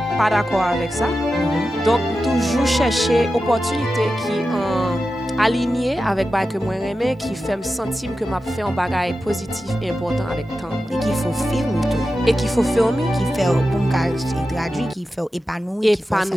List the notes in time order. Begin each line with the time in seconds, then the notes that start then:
Already playing: C5 G5
0.09 A1 C4 F4 F5 A5
0.31 A1 C4 F4 F5 A5
0.51 A1 C4 F4 F5 A5
0.71 A1 C4 F4 B4 F5 A5
0.91 D2 D4 F4 A4 F5 A5
1.22 D5
1.32 E2 E4 C5 G5 A5
1.53 B4
1.74 F2 A3 D4 A4 F5
1.94 G4
2.14 E2 B3 E4 G#4 E5 G#5
2.47 D5
2.56 D2 C5 G#5 B5
2.77 B4
2.97 E2 E4 A4 G#5
3.18 G#4
3.38 F2 A3 F4 A4 F5 A5 C6
3.71 C5
3.81 A2 A3 F4 B4 D5 C6
4.02 A4
4.24 E2 B3 E4 G#4 G#5
4.45 B3
4.66 A1 C4 E4 C5 E5 A5
5.12 C2
5.55 B1
5.96 A1 A2 C4 A4 E5
6.17 A1 A2 C4 A4 E5
6.38 A1 A2 C4 A4 E5
6.60 A1 A2 C4 A4 E5
6.79 A1 A2 C4 A4 E5
7.00 A1 A2 C4 A4 E5
7.21 C2 C3 C4 A4 E5
7.41 C2 C3 C4 A4 E5
7.62 C2 C3 C4 A4 E5
7.84 C2 C3 C4 A4 E5
8.04 C2 C3 C4 A4 E5
8.24 C2 C3 C4 A4 E5
8.45 F1 F2 C4 A4 F5
8.65 F1 F2 C4 A4 F5
8.86 F1 F2 C4 A4 F5
9.06 F1 F2 C4 A4 F5
9.27 F1 F2 C4 A4 F5
9.48 F1 F2 C4 A4 F5
9.67 A1 A2 C4 C5 F5
9.88 A1 A2 C4 C5 F5
10.09 A1 A2 C4 C5 F5
10.29 A1 A2 C4 C5 F5
10.49 A1 A2 C4 C5 F5
10.69 A1 A2 C4 C5 F5
10.89 A1 A2 C4 C5 A5
11.00 D4 D5 F#5
11.11 C4 C5 A5
11.21 D4 D5 F#5
11.31 A1 A2 C4 C5 A5
11.42 D4 D5 F#5
11.52 C4 C5 A5
11.62 D4 D5 F#5
11.72 A1 A2 C4 C5 A5
11.82 D4 D5 F#5
11.92 C4 C5 A5
12.03 D4 D5 F#5
12.13 B1 B2 B3 B4 B5
12.24 D4 D5 G5
12.35 B3 B4 B5
12.45 D4 D5 G5
12.55 B1 B2 B3 B4 B5
12.65 D4 D5 G5
12.76 B3 B4 B5
12.87 D4 D5 G5
12.96 B1 B2 B3 B4 B5
13.07 D4 D5 G5
13.17 B3 B4 B5
13.28 D4 D5 G5
13.37 C2 C3 G4 A4 A5
13.47 E4 G4 G5
13.57 G4 A4 A5
13.69 E4 G4 G5
13.79 C2 C3 G4 A4 A5
13.90 E4 G4 G5
14.00 G4 A4 A5
14.10 E4 G4 G5
14.21 C2 C3 C4 A4 A5
14.32 D#4 G4 G5
14.43 C4 A4 A5
14.53 D#4 G4 G5
14.64 D2 D3 F#4 A4 A5
14.75 D4 F#4 F#5
14.85 F#4 A4 A5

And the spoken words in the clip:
pa d'akor avek sa. Mhm. Donk m toujou cheshe opotunite ki an... aligné avec ce que moi j'aime qui fait me sentir que m'a fait un bagage positif et important avec temps. Et qui ou tout? et qui fulfill me. Qui fait, pour me traduit, qui fait épanoui, qui fait Épanoui.